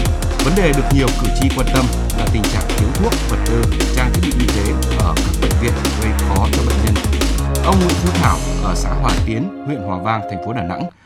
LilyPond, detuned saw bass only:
\new Staff \with { instrumentName = "Detuned saw bass" } { \clef bass \time 4/4 \key f \minor \tempo 4 = 176 ees,,4. ees,,4 r4. | r4 bes,,4 ees,,2 | aes,,4. aes,,4 r4. | r4 c,4. r4. |
des,4. des,4 r4. | r4. des,4. f,4 | f,,2. r4 | r1 | }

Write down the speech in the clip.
Vấn đề được nhiều cử tri quan tâm là tình trạng thiếu thuốc, vật tư, trang thiết bị y tế ở các bệnh viện gây khó cho bệnh nhân. Ông Nguyễn Phú Thảo ở xã Hòa Tiến, huyện Hòa Vang, thành phố Đà Nẵng